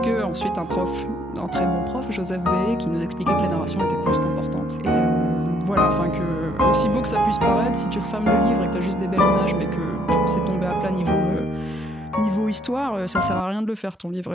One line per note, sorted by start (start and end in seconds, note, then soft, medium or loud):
0.00 0.67 D#2 soft
0.00 0.67 F#3 soft
0.00 0.67 C4 soft
0.00 0.67 F#4 soft
0.00 0.38 C5 medium
0.00 0.38 F#5 medium
0.00 0.42 C6 medium
0.41 0.68 G#4 medium
0.41 0.70 G#5 medium
0.69 1.50 C#2 medium
0.69 1.51 G#3 soft
0.69 1.51 C#4 soft
0.69 1.51 F4 soft
0.69 1.44 A#4 medium
0.69 1.47 A#5 medium
1.48 1.54 F#5 medium
1.53 2.42 C#2 medium
1.53 2.42 G#3 soft
1.53 2.42 C#4 soft
1.53 2.42 F4 medium
1.53 2.42 C#5 medium
1.53 2.45 F5 medium
2.45 3.25 D#2 medium
2.45 3.25 F#3 soft
2.45 3.25 A#3 soft
2.45 3.26 F#4 soft
2.45 3.24 D#5 medium
2.45 3.24 A#5 medium
2.45 3.28 D#6 medium
3.26 4.04 F2 medium
3.26 4.04 D3 soft
3.26 4.05 G#3 soft
3.26 4.05 F4 soft
3.26 3.77 D5 medium
3.26 3.76 G#5 medium
3.26 3.80 D6 loud
3.79 4.05 A#4 medium
3.79 4.07 A#5 loud
4.05 4.83 D#2 medium
4.05 4.84 D#3 medium
4.05 4.86 A#3 medium
4.05 4.85 C#4 medium
4.05 4.84 C5 medium
4.05 4.88 C6 medium
4.85 5.74 D#2 medium
4.85 5.74 D#3 medium
4.85 5.75 A#3 medium
4.85 5.75 C#4 medium
4.85 5.74 F#4 medium
4.85 5.74 D#5 medium
4.85 5.77 F#5 loud
5.75 6.57 C2 medium
5.75 6.57 D#3 medium
5.75 6.57 G#3 medium
5.75 6.57 C4 medium
5.75 6.57 D#5 medium
5.75 6.56 C6 medium
5.75 6.60 D#6 loud
6.59 7.41 C2 medium
6.59 7.41 D#3 medium
6.59 7.40 G#3 medium
6.59 7.42 C4 medium
6.59 7.12 C5 medium
6.59 7.12 G#5 medium
6.59 7.15 C6 loud
7.15 7.42 G#4 medium
7.15 7.44 G#5 loud
7.41 8.24 C#2 medium
7.41 8.24 F3 medium
7.41 8.25 G#3 medium
7.41 8.25 A#3 medium
7.41 8.23 A#4 medium
7.41 8.24 F5 medium
7.41 8.27 A#5 loud
8.26 9.16 C#2 medium
8.26 9.16 F3 medium
8.26 9.16 G#3 medium
8.26 9.16 A#3 medium
8.26 9.15 F4 medium
8.26 9.15 C#5 medium
8.26 9.19 F5 loud
9.17 10.06 D2 medium
9.17 10.07 F3 medium
9.17 10.07 G#3 medium
9.17 10.08 B3 medium
9.17 10.07 D5 medium
9.17 10.07 B5 medium
9.17 10.10 D6 loud
10.08 11.03 D2 medium
10.08 11.03 F3 medium
10.08 11.03 G#3 medium
10.08 11.04 B3 medium
10.08 10.69 B4 medium
10.08 10.69 G#5 medium
10.08 10.72 B5 loud
10.71 11.04 G#4 medium
10.71 11.05 G#5 medium
11.05 13.12 D#2 medium
11.05 13.13 D#3 medium
11.05 13.13 A#3 soft
11.05 12.12 G4 medium
11.05 12.12 D#5 medium
11.05 12.16 G5 medium
12.13 13.12 C#5 medium
12.13 13.12 A#5 medium
12.13 13.16 C#6 medium
13.15 13.40 G#1 medium
13.15 13.40 F5 medium
13.15 13.40 C6 medium
13.15 13.40 F6 loud
13.33 13.40 D#3 soft